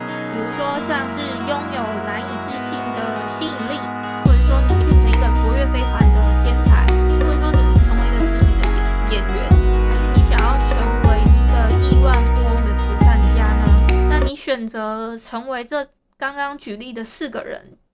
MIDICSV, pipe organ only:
0, 0, Header, 1, 2, 480
1, 0, Start_track
1, 0, Key_signature, 5, "major"
1, 0, Tempo, 437956
1, 823, Time_signature, 4, 2, 24, 8
1, 15679, End_track
2, 0, Start_track
2, 0, Title_t, "Pipe organ"
2, 0, Program_c, 0, 19
2, 0, Note_on_c, 0, 47, 63
2, 0, Note_on_c, 0, 54, 60
2, 0, Note_on_c, 0, 61, 62
2, 0, Note_on_c, 0, 63, 61
2, 0, Note_on_c, 0, 68, 76
2, 783, Note_off_c, 0, 61, 0
2, 783, Note_off_c, 0, 63, 0
2, 784, Note_off_c, 0, 47, 0
2, 803, Note_off_c, 0, 68, 0
2, 822, Note_on_c, 0, 64, 62
2, 823, Note_on_c, 0, 56, 60
2, 824, Note_on_c, 0, 42, 66
2, 825, Note_on_c, 0, 70, 72
2, 2698, Note_off_c, 0, 54, 0
2, 2723, Note_off_c, 0, 64, 0
2, 2724, Note_off_c, 0, 42, 0
2, 2742, Note_on_c, 0, 66, 59
2, 2743, Note_on_c, 0, 44, 65
2, 2744, Note_on_c, 0, 59, 58
2, 4624, Note_off_c, 0, 56, 0
2, 4626, Note_off_c, 0, 70, 0
2, 4643, Note_off_c, 0, 44, 0
2, 4643, Note_off_c, 0, 66, 0
2, 4644, Note_off_c, 0, 59, 0
2, 4665, Note_on_c, 0, 63, 77
2, 4666, Note_on_c, 0, 59, 66
2, 4667, Note_on_c, 0, 70, 71
2, 8465, Note_off_c, 0, 63, 0
2, 8466, Note_off_c, 0, 59, 0
2, 8466, Note_off_c, 0, 70, 0
2, 8502, Note_on_c, 0, 54, 72
2, 8503, Note_on_c, 0, 61, 62
2, 8503, Note_on_c, 0, 64, 65
2, 8503, Note_on_c, 0, 70, 81
2, 8504, Note_on_c, 0, 68, 61
2, 10403, Note_off_c, 0, 54, 0
2, 10403, Note_off_c, 0, 64, 0
2, 10404, Note_off_c, 0, 61, 0
2, 10404, Note_off_c, 0, 68, 0
2, 10423, Note_on_c, 0, 56, 70
2, 10423, Note_on_c, 0, 63, 65
2, 10424, Note_on_c, 0, 66, 61
2, 10424, Note_on_c, 0, 71, 77
2, 12305, Note_off_c, 0, 70, 0
2, 12324, Note_off_c, 0, 56, 0
2, 12324, Note_off_c, 0, 66, 0
2, 12324, Note_off_c, 0, 71, 0
2, 12342, Note_on_c, 0, 59, 62
2, 12342, Note_on_c, 0, 70, 73
2, 15679, Note_off_c, 0, 59, 0
2, 15679, Note_off_c, 0, 63, 0
2, 15679, Note_off_c, 0, 70, 0
2, 15679, End_track
0, 0, End_of_file